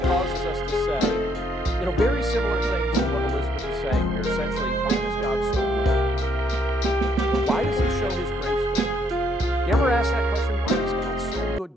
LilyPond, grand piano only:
<<
  \new Staff \with { instrumentName = "Grand piano" } { \time 6/8 \key f \minor \tempo 4. = 62 <c' f' g' aes'>4. <a c' ees' f' bes' c''>4. | <d' f' bes'>4. <e bes c' ees' e' bes'>4. | <f aes c'>2. | <bes c' bes' e''>2. |
<c' f' aes'>2. | <des' f' g' aes'>4. <a ees' f' c''>4. | }
  \new Staff \with { instrumentName = "Grand piano" } { \clef bass \time 6/8 \key f \minor r2. | bes,4. c4. | r2. | c4. r4. |
r2. | des4. r4. | }
>>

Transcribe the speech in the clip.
causes us to say, you know, very similar things to what Elizabeth is saying here. Essentially, why is God so good to me? You know, why does he show his grace to me? Do you ever ask that question? Why is God so good